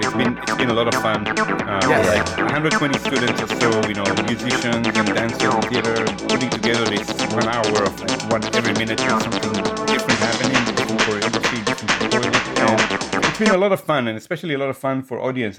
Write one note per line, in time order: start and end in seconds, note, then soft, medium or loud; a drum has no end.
0.00 0.12 A1 medium
0.00 10.15 A2 medium
0.00 0.09 C3 medium
0.00 10.15 E3 medium
0.00 open hi-hat loud
0.14 0.23 A2 medium
0.25 0.29 A3 medium
0.25 kick loud
0.47 0.57 G1 medium
0.47 0.54 A2 medium
0.47 open hi-hat loud
0.59 0.68 A1 medium
0.59 0.62 A2 loud
0.70 kick loud
0.81 0.90 A1 medium
0.92 1.01 A1 medium
0.92 0.98 C3 medium
0.92 open hi-hat loud
1.15 kick loud
1.26 1.35 A1 loud
1.26 1.32 A2 loud
1.37 1.43 A3 medium
1.37 open hi-hat loud
1.48 1.57 G1 medium
1.48 1.54 G2 medium
1.59 1.63 A2 medium
1.59 kick loud
1.71 1.79 C2 medium
1.82 1.91 A1 medium
1.82 1.95 C3 medium
1.82 open hi-hat loud
1.93 2.02 A2 medium
1.93 2.02 A2 loud
2.04 2.10 A2 medium
2.04 kick loud
2.15 2.22 A2 medium
2.15 open hi-hat medium
2.26 kick medium
2.26 open hi-hat loud
2.38 2.47 A1 loud
2.38 2.44 G2 medium
2.49 2.53 A2 medium
2.49 kick loud
2.71 2.78 A3 medium
2.71 open hi-hat loud
2.94 2.97 A2 loud
2.94 kick loud
2.94 closed hi-hat medium
3.05 3.14 A1 loud
3.05 3.09 A3 loud
3.05 closed hi-hat medium
3.16 3.20 A2 medium
3.16 open hi-hat loud
3.27 3.36 G1 medium
3.27 3.31 A2 loud
3.27 closed hi-hat soft
3.38 3.45 A2 medium
3.38 kick loud
3.38 closed hi-hat medium
3.50 3.59 C2 medium
3.50 3.53 A2 loud
3.50 closed hi-hat soft
3.61 3.70 A1 medium
3.61 3.67 C3 medium
3.61 open hi-hat loud
3.72 3.81 A2 medium
3.72 closed hi-hat medium
3.83 3.87 A3 medium
3.83 kick loud
3.83 closed hi-hat medium
3.95 closed hi-hat soft
4.05 4.15 G1 medium
4.05 4.12 A2 medium
4.05 open hi-hat loud
4.17 4.26 A1 medium
4.17 4.21 A2 loud
4.17 closed hi-hat soft
4.28 kick loud
4.28 closed hi-hat medium
4.39 4.48 A1 loud
4.39 closed hi-hat medium
4.50 4.59 A1 medium
4.50 4.57 C3 medium
4.50 open hi-hat loud
4.62 closed hi-hat soft
4.73 kick loud
4.73 closed hi-hat medium
4.84 4.93 A1 loud
4.84 4.90 A2 loud
4.84 closed hi-hat medium
4.95 5.01 A3 medium
4.95 open hi-hat loud
5.06 5.15 G1 medium
5.06 5.13 G2 medium
5.06 closed hi-hat soft
5.17 5.21 A2 medium
5.17 kick loud
5.17 closed hi-hat medium
5.29 5.38 C2 medium
5.29 closed hi-hat soft
5.40 5.49 A1 medium
5.40 5.53 C3 medium
5.40 open hi-hat loud
5.51 5.60 A2 medium
5.51 5.60 A2 loud
5.51 closed hi-hat soft
5.62 5.69 A2 medium
5.62 kick loud
5.62 closed hi-hat medium
5.74 5.80 G2 loud
5.74 closed hi-hat soft
5.85 5.94 G1 medium
5.85 kick medium
5.85 open hi-hat medium
5.96 6.05 A1 loud
5.96 6.02 G2 medium
5.96 closed hi-hat soft
6.07 6.11 A2 medium
6.07 kick loud
6.07 closed hi-hat medium
6.18 6.27 A1 medium
6.18 closed hi-hat medium
6.29 6.39 A1 medium
6.29 6.36 A3 medium
6.29 open hi-hat loud
6.41 closed hi-hat medium
6.52 6.56 A2 loud
6.52 kick loud
6.52 closed hi-hat medium
6.63 6.72 A1 loud
6.63 6.67 A3 loud
6.63 closed hi-hat medium
6.74 6.78 A2 medium
6.74 open hi-hat loud
6.86 6.94 G1 medium
6.86 6.89 A2 loud
6.86 closed hi-hat medium
6.97 7.03 A2 medium
6.97 kick loud
6.97 closed hi-hat medium
7.08 7.17 C2 medium
7.08 7.12 A2 loud
7.08 closed hi-hat soft
7.19 7.28 A1 medium
7.19 7.25 C3 medium
7.19 open hi-hat loud
7.30 7.39 A2 medium
7.30 closed hi-hat soft
7.41 7.45 A3 medium
7.41 kick loud
7.41 closed hi-hat medium
7.53 closed hi-hat soft
7.64 7.73 G1 medium
7.64 7.70 A2 medium
7.64 open hi-hat loud
7.75 7.84 A1 medium
7.75 7.79 A2 loud
7.75 closed hi-hat soft
7.86 kick loud
7.86 closed hi-hat medium
7.98 8.06 A1 medium
7.98 closed hi-hat medium
8.08 8.18 A1 medium
8.08 8.15 C3 medium
8.08 open hi-hat loud
8.20 closed hi-hat medium
8.31 kick loud
8.31 closed hi-hat medium
8.42 8.51 A1 loud
8.42 8.48 A2 loud
8.42 closed hi-hat medium
8.53 8.60 A3 medium
8.53 open hi-hat loud
8.65 8.74 G1 loud
8.65 8.71 G2 medium
8.65 closed hi-hat medium
8.76 8.79 A2 medium
8.76 kick loud
8.76 closed hi-hat medium
8.87 8.96 C2 medium
8.87 closed hi-hat medium
8.98 9.07 A1 medium
8.98 9.11 C3 medium
8.98 open hi-hat loud
9.09 9.18 A2 medium
9.09 9.19 A2 loud
9.09 closed hi-hat medium
9.20 9.27 A2 medium
9.20 kick loud
9.20 closed hi-hat medium
9.20 swell medium
9.32 9.38 G2 loud
9.32 open hi-hat medium
9.43 9.52 G1 medium
9.43 kick medium
9.43 open hi-hat loud
9.54 9.63 A1 medium
9.54 9.60 G2 medium
9.54 closed hi-hat medium
9.65 9.69 A2 medium
9.65 kick loud
9.65 closed hi-hat medium
9.77 9.85 G1 loud
9.77 closed hi-hat medium
9.88 9.97 G1 medium
9.88 9.94 A3 medium
9.88 open hi-hat loud
9.99 closed hi-hat medium
10.10 10.14 A2 loud
10.10 kick loud
10.10 clap loud
10.10 closed hi-hat medium
10.10 crash loud
10.10 ride medium
10.10 impact medium
10.21 10.30 A1 loud
10.21 10.25 A3 loud
10.21 cross-stick medium
10.21 closed hi-hat medium
10.32 10.36 A2 medium
10.32 open hi-hat loud
10.44 10.53 G1 medium
10.44 10.47 A2 loud
10.44 closed hi-hat medium
10.55 10.61 A2 medium
10.55 kick loud
10.55 clap loud
10.55 closed hi-hat medium
10.55 ride medium
10.66 10.75 C2 medium
10.66 10.70 A2 loud
10.66 closed hi-hat medium
10.77 10.86 A1 medium
10.77 10.84 C3 medium
10.77 cross-stick medium
10.77 open hi-hat loud
10.89 10.97 A2 medium
10.89 closed hi-hat medium
11.00 11.03 A3 medium
11.00 kick loud
11.00 clap loud
11.00 closed hi-hat medium
11.00 ride medium
11.11 closed hi-hat medium
11.22 11.28 A2 medium
11.22 open hi-hat loud
11.33 11.42 A1 loud
11.33 11.37 A2 loud
11.33 closed hi-hat medium
11.44 kick loud
11.44 cross-stick medium
11.44 clap loud
11.44 closed hi-hat medium
11.44 ride medium
11.56 closed hi-hat medium
11.67 11.73 C3 medium
11.67 cross-stick medium
11.67 open hi-hat loud
11.78 closed hi-hat medium
11.89 kick loud
11.89 clap loud
11.89 closed hi-hat medium
11.89 ride medium
12.01 12.09 A1 loud
12.01 12.07 A2 loud
12.01 cross-stick medium
12.01 closed hi-hat medium
12.11 12.18 A3 medium
12.11 open hi-hat loud
12.23 12.32 G1 medium
12.23 12.29 G2 medium
12.23 closed hi-hat medium
12.34 12.38 A2 medium
12.34 kick loud
12.34 clap loud
12.34 closed hi-hat medium
12.34 ride medium
12.45 12.54 C2 medium
12.45 closed hi-hat medium
12.56 12.65 A1 medium
12.56 12.69 C3 medium
12.56 cross-stick medium
12.56 open hi-hat loud
12.68 12.77 A2 loud
12.68 12.77 A2 medium
12.68 closed hi-hat medium
12.79 kick loud
12.79 clap loud
12.79 closed hi-hat medium
12.79 ride medium
12.90 12.96 G2 loud
12.90 open hi-hat medium
13.01 kick medium
13.01 open hi-hat loud
13.12 13.21 A1 loud
13.12 13.19 G2 medium
13.12 closed hi-hat medium
13.23 13.27 A2 medium
13.23 kick loud
13.23 cross-stick medium
13.23 clap loud
13.23 closed hi-hat medium
13.23 ride medium
13.35 closed hi-hat medium
13.46 13.52 A3 medium
13.46 cross-stick medium
13.46 open hi-hat loud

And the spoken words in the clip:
It's been it's been a lot of fun. Um, Yes. Yeah. like 120 students or so, you know, musicians and dancers and theater putting together this one hour of like one every minute there's something different happening, different choreography, different composer, and it's been a lot of fun and especially a lot of fun for audience.